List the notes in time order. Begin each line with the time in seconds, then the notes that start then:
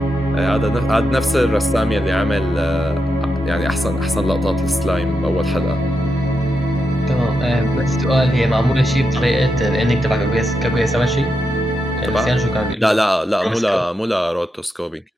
Already playing: C#2 C#3 F#3 C#4 E4 G#4
4.06 A3 A4
5.10 B3
6.94 A4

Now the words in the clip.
إيه، هذا هذا نفس الرسام اللي عمل آه، يعني أحسن أحسن لقطات السلايم بأول حلقة. تمام. آه، بس سؤال هي معمولة شيء بطريقة ال ending تبع Kaguya-sama شي نسيان شو كان بيقول؟ لا لا لا مو لا مو لا rotoscoping.